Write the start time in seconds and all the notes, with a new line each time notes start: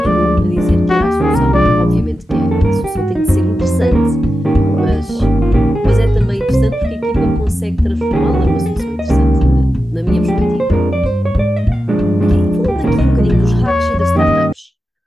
0.05 D2 F3 G#3 D4 D5
0.37 G2
0.56 F3 G#3 D4, muted upright bass stroke
0.69 F2
0.88 F#4, muted upright bass stroke
1.00 D#2 G4
1.20 D#3 A#3 C#4 G4 G#4
1.33 C2 A#4
1.53 F3 G#3 D4 D5
1.65 A#1
1.97 D#2
2.18 muted upright bass stroke
2.29 F2 D#3 A#3 C#4 G4
2.51 A4
2.61 G2 A#4
2.82 G4, muted upright bass stroke
2.95 G#2 F#4
3.15 D#4, muted upright bass stroke
3.28 F#2 F#3 C4 D#4
3.59 F2 C4 C5
3.82 B3 B4
3.91 D#2 D#3 A#3 C#4 G4 A#4
3.96 A#3
4.23 G#2
4.45 D#3 A#3 C#4 G4
4.55 G2
4.78 F#4
4.89 D#2 G4
5.08 A#3, muted upright bass stroke
5.20 G1 D#3 A#3 C#4 G4
5.42 F4
5.52 A#1 D#3 A#3 C#4 G4
5.72 G#4, muted upright bass stroke
5.84 G#1 F#3 C4 D#4
5.89 A#4
6.07 G#4
6.17 A#1 A#4
6.38 B4, muted upright bass stroke
6.48 C2
6.54 C5
6.69 D5, muted upright bass stroke
6.81 D#2 D#5
7.03 A#4
7.14 G2 D#3 A#3 C#4 G4
7.25 D#2
7.36 C#2
7.47 F2
7.78 D#2
8.01 A#4
8.11 C#2 D#3 A#3 C#4 G4
8.15 G#4
8.34 F#4
8.44 F2 G4
8.66 G#4
8.76 D#2 A#4
8.99 D#5
9.09 C#2 D#3 A#3 C#4 G4
9.41 C2
9.74 A#1
10.07 D2 F3 G#3 D4
10.28 G4
10.38 D#2 G#4
10.60 C5
10.70 F2 F3 G#3 D4 A#4
10.93 D5
11.03 G2 C5
11.25 C#5
11.35 G#2
11.39 D5
11.56 D#5
11.67 A#2
11.72 F5
11.88 F3 G#3 D4
11.99 G2
12.20 F3 G#3 D4
12.31 F2
12.51 muted upright bass stroke
12.64 D#2 G4
12.75 C#2
12.84 A#1 D#3 A#3 C#4 G4 A#4
12.98 C2 D#5
13.18 F3 G#3
13.29 A#1 D5
13.61 D#2
13.67 C#5
13.94 F2
13.99 C#5
14.15 D#3 A#3 C#4 G4 D#5
14.27 G2